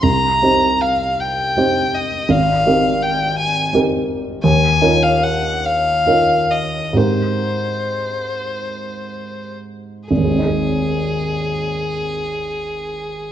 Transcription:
0.03 C2 A#5
0.42 C4 D#4 G4 C5
0.81 F5
1.20 G5
1.57 C4 D#4 G4 C5
1.95 D#5
2.29 G#1 F5
2.66 C4 D#4 G4 A#4
3.03 G5
3.38 G#5
3.73 C4 D#4 G4 A#4
4.44 D#2 G#5
4.81 C#4 D#4 F4 A#4
5.03 F5
5.23 F#5
5.65 F5
6.06 C#4 D#4 F4 A#4
6.51 D#5
6.93 G#2 C4 D#4 G4 A#4 C5
10.09 G#1 G#4
10.18 D#2
10.25 G#3
10.32 C4
10.38 D#4
10.46 G#4

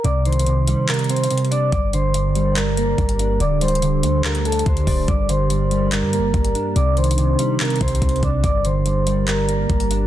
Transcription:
0.04 C2 C3 D5 D6, closed hi-hat
0.25 D#3 C5 C6, closed hi-hat
0.33 closed hi-hat
0.39 closed hi-hat
0.46 C3, closed hi-hat
0.68 G3, closed hi-hat
0.89 C3 A#4 A#5, clap, closed hi-hat
0.94 closed hi-hat
0.99 closed hi-hat
1.04 closed hi-hat
1.09 C4 C5 C6, closed hi-hat
1.16 closed hi-hat
1.24 closed hi-hat
1.30 C3, closed hi-hat
1.38 closed hi-hat
1.45 closed hi-hat
1.51 D4 D5 D6, closed hi-hat
1.72 G1 G2 G3 G4 A#4 D5 D6, kick, closed hi-hat
1.93 D3 C5 C6, closed hi-hat
2.14 G2, closed hi-hat
2.35 G3, closed hi-hat
2.56 G2 A#4 A#5, clap, closed hi-hat
2.77 A#3 A#4 A#5, closed hi-hat
2.98 G1 G2, kick, closed hi-hat
3.09 closed hi-hat
3.19 D4, closed hi-hat
3.40 D1 D3 D4 A4 D5 D6, closed hi-hat
3.61 G3 C5 C6, closed hi-hat
3.68 closed hi-hat
3.75 closed hi-hat
3.82 D3, closed hi-hat
4.03 D2 A3, closed hi-hat
4.24 D3 A#4 A#5, clap, closed hi-hat
4.35 closed hi-hat
4.45 D4 A4 A5, closed hi-hat
4.52 closed hi-hat
4.59 closed hi-hat
4.66 D2 D3 C5 C6, kick, closed hi-hat
4.77 closed hi-hat
4.87 D1 D5, kick, open hi-hat
5.08 G1 G2 G3 A#4 D5 D6, kick, closed hi-hat
5.29 D3 C5 C6, closed hi-hat
5.50 G2, closed hi-hat
5.71 G3, closed hi-hat
5.92 G2 A#4 A#5, clap, closed hi-hat
6.02 G2
6.13 A#3 A#4 A#5, closed hi-hat
6.18 G1
6.34 G1 G2, kick, closed hi-hat
6.45 closed hi-hat
6.55 D4, closed hi-hat
6.76 C2 C3 C4 D4 D#4 D5 D6, closed hi-hat
6.97 D#3 C5 C6, closed hi-hat
7.04 closed hi-hat
7.11 closed hi-hat
7.18 C3, closed hi-hat
7.39 G3, closed hi-hat
7.60 C3 A#4 A#5, clap, closed hi-hat
7.65 closed hi-hat
7.70 closed hi-hat
7.76 closed hi-hat
7.81 C2 C4 C5 C6, kick, closed hi-hat
7.88 closed hi-hat
7.95 closed hi-hat
8.02 C2 C3, kick, closed hi-hat
8.09 closed hi-hat
8.16 closed hi-hat
8.23 C2 D4 D5 D6, kick, closed hi-hat
8.44 G1 G2 G3 G4 A#4 D5 D6, kick, closed hi-hat
8.65 D3 C5 C6, closed hi-hat
8.86 G2, closed hi-hat
9.07 G3, closed hi-hat
9.28 G2 A#4 A#5, clap, closed hi-hat
9.49 A#3 A#4 A#5, closed hi-hat
9.70 G1 G2, kick, closed hi-hat
9.80 closed hi-hat
9.91 D4, closed hi-hat

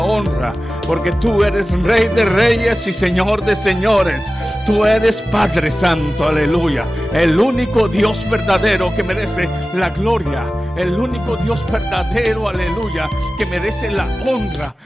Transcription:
Already playing: C2 C3 A3 E4 A4 C5 D5
0.25 D2 D3 F4 A4 D5, kick, closed hi-hat
0.55 D2, closed hi-hat
0.69 F4 A4 D5
0.83 D2, snare, closed hi-hat
0.97 F4 A4 D5
1.12 D2, kick, closed hi-hat
1.26 F4 A4 D5, snare
1.40 kick, closed hi-hat
1.69 D2, kick, closed hi-hat
1.83 F4 A4 D5
1.98 E2 D5, snare, closed hi-hat
2.11 F4 A4 D5, high tom
2.26 B1, mid tom, open hi-hat
2.41 floor tom
2.54 C2 C3 E4 C5 D5 E5
2.98 C2
3.12 C2
3.40 C2 E4 C5 D5 G5
3.69 C2 A5
3.97 C2 E4 C5 D5
4.26 C2 G5
4.39 E4 C5 E5
4.54 C2
4.67 E4 C5 D5
4.82 B1 B2 E4 G4 B4 E5
5.13 E5
5.26 B1
5.40 B1
5.67 B1 E4 G4 B4
5.97 B1
6.24 B1 E4 G4 A4
6.54 B1
6.68 E4 G4 A4
6.83 B1 D5
6.96 E4 G4 A4
7.11 A1 A2 E4 A4 C5
7.54 A1
7.68 A1
7.96 A1 E4 A4 D5 E5
8.25 A1
8.53 A1 E4 A4 C5
8.83 A1
8.96 E4 A4 C5
9.11 A1 F5
9.25 E4 A4 C5
9.39 D2 D3 F4 A4 D5
9.82 D2
9.96 D2
10.25 D2 F4 A4 D5
10.53 D2
10.82 D2 F4 A4 C5
11.11 D2 F5, high tom
11.25 F4 A4 D5, mid tom
11.40 D2, mid tom
11.54 F4 A4 B4, floor tom
11.68 C2 C3 E4 C5 D5 G5, kick, closed hi-hat
11.97 kick, closed hi-hat
12.12 C2
12.25 C2, snare, closed hi-hat
12.53 C2 E4 C5 D5 B5, kick, closed hi-hat
12.69 snare
12.82 C2 C6, closed hi-hat
13.12 C2 E4 C5 D5, kick, closed hi-hat
13.40 C2 A5, snare, closed hi-hat
13.55 E4 C5 D5
13.68 C2, closed hi-hat
13.83 E4 C5 E5
13.97 B1 B2 E4 G4 B4 G5, kick, closed hi-hat
14.26 G5, closed hi-hat
14.39 B1
14.54 B1, snare, closed hi-hat

